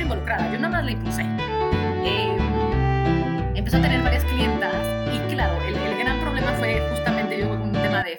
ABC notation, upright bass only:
X:1
M:4/4
L:1/8
Q:1/4=179
K:Dmix
V:1 name="Upright bass" clef=bass
D,,4 A,,,4 | D,,2 F,,2 E,,2 D,,2 | C,,4 B,,,2 C,,2 | D,,4 A,,,4 |
D,,4 A,,,4 | D,,4 A,,,4 |]